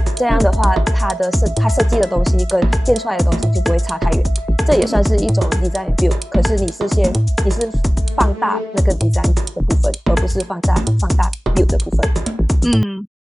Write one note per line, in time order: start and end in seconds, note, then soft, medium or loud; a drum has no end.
0.00 8.31 E5 medium
0.06 percussion blips medium
0.06 shaker soft
0.17 closed hi-hat medium
0.30 0.55 E1 medium
0.40 kick loud
0.40 shaker medium
0.53 0.60 A1 loud
0.53 kick medium
0.53 shaker soft
0.64 0.72 B1 medium
0.64 closed hi-hat medium
0.76 0.83 A1 medium
0.76 percussion blips medium
0.87 kick loud
0.87 cross-stick medium
0.87 shaker medium
0.99 shaker soft
1.10 closed hi-hat medium
1.23 shaker soft
1.33 kick loud
1.33 shaker medium
1.46 1.53 A1 medium
1.46 shaker soft
1.57 1.71 A2 medium
1.57 closed hi-hat medium
1.69 1.76 A1 loud
1.69 shaker soft
1.80 kick loud
1.80 cross-stick medium
1.80 shaker medium
1.92 percussion blips medium
1.92 shaker soft
2.03 closed hi-hat medium
2.16 2.23 E1 medium
2.26 kick loud
2.26 shaker medium
2.39 shaker soft
2.50 closed hi-hat medium
2.62 2.87 A1 loud
2.62 percussion blips medium
2.73 kick loud
2.73 cross-stick medium
2.73 shaker medium
2.86 2.93 A2 medium
2.86 shaker soft
2.96 closed hi-hat medium
3.19 kick loud
3.19 shaker medium
3.32 3.39 A1 loud
3.32 percussion blips medium
3.32 shaker soft
3.43 3.57 A2 medium
3.43 closed hi-hat medium
3.55 3.62 A1 loud
3.55 shaker soft
3.66 kick loud
3.66 cross-stick medium
3.66 shaker medium
3.79 shaker soft
3.89 closed hi-hat medium
4.02 4.27 E1 medium
4.02 percussion blips medium
4.12 kick loud
4.12 shaker medium
4.25 4.37 A1 medium
4.25 kick medium
4.25 shaker soft
4.36 4.44 G1 medium
4.36 closed hi-hat medium
4.48 4.55 A1 medium
4.59 kick loud
4.59 cross-stick medium
4.59 shaker medium
4.72 4.79 A1 medium
4.72 percussion blips medium
4.72 shaker soft
4.82 closed hi-hat medium
4.82 percussion blips medium
4.95 5.02 A1 loud
5.05 kick loud
5.05 shaker medium
5.18 5.25 A1 loud
5.18 shaker soft
5.29 5.43 A2 medium
5.29 closed hi-hat medium
5.41 5.48 A1 medium
5.41 percussion blips medium
5.41 shaker soft
5.52 kick loud
5.52 cross-stick medium
5.52 shaker medium
5.65 shaker soft
5.75 closed hi-hat medium
5.88 5.95 E1 medium
5.98 kick loud
5.98 shaker medium
6.11 percussion blips medium
6.11 shaker soft
6.22 closed hi-hat medium
6.34 6.59 A1 loud
6.34 percussion blips medium
6.45 kick loud
6.45 cross-stick medium
6.45 shaker medium
6.58 6.65 A2 medium
6.58 shaker soft
6.68 closed hi-hat medium
6.81 percussion blips medium
6.91 kick loud
6.91 shaker medium
7.04 7.11 A1 loud
7.04 percussion blips medium
7.04 shaker soft
7.15 7.29 A2 medium
7.15 closed hi-hat medium
7.27 7.34 A1 loud
7.27 shaker soft
7.38 kick loud
7.38 cross-stick medium
7.38 shaker medium
7.51 percussion blips medium
7.51 shaker soft
7.61 closed hi-hat medium
7.74 7.99 E1 medium
7.84 kick loud
7.84 swell medium
7.84 shaker medium
7.97 8.04 A1 loud
7.97 kick medium
7.97 shaker soft
8.08 closed hi-hat medium
8.20 8.31 C2 medium
8.20 percussion blips medium
8.20 shaker soft
8.77 kick loud
8.77 shaker medium
8.90 8.97 A1 loud
8.90 shaker soft
9.01 9.15 A2 medium
9.01 closed hi-hat medium
9.13 9.21 A1 loud
9.13 shaker soft
9.24 kick loud
9.24 shaker medium
9.37 percussion blips medium
9.37 shaker soft
9.47 closed hi-hat medium
9.60 9.67 E1 medium
9.71 kick loud
9.71 shaker medium
9.83 shaker soft
9.94 closed hi-hat loud
10.06 10.31 A1 loud
10.06 percussion blips medium
10.17 kick loud
10.17 cross-stick loud
10.17 shaker medium
10.30 10.37 A2 medium
10.30 shaker soft
10.40 closed hi-hat medium
10.64 kick loud
10.64 shaker medium
10.76 10.83 A1 loud
10.76 percussion blips medium
10.76 percussion blips loud
10.76 shaker soft
10.87 11.01 A2 medium
10.87 closed hi-hat medium
10.99 11.07 A1 loud
10.99 shaker soft
11.10 kick loud
11.10 shaker medium
11.23 shaker soft
11.33 closed hi-hat loud
11.46 11.71 E1 medium
11.46 percussion blips medium
11.57 kick loud
11.57 shaker medium
11.69 11.81 A1 loud
11.69 kick medium
11.69 shaker soft
11.80 11.88 G1 medium
11.80 closed hi-hat medium
11.92 12.00 A1 medium
12.03 kick loud
12.03 cross-stick loud
12.03 shaker medium
12.16 12.23 A1 medium
12.16 percussion blips medium
12.16 shaker soft
12.26 closed hi-hat loud
12.26 percussion blips medium
12.39 12.46 A1 loud
12.50 kick loud
12.50 shaker medium
12.62 12.69 A1 loud
12.62 shaker soft
12.73 12.83 A2 medium
12.73 closed hi-hat loud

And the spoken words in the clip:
这样的话，他的设他设计的东西跟建出来的东西就不会差太远。这也算是一种 design build。可是你是先你是。放大那个 design 的部分，而不是放大放大 build 的部分。嗯，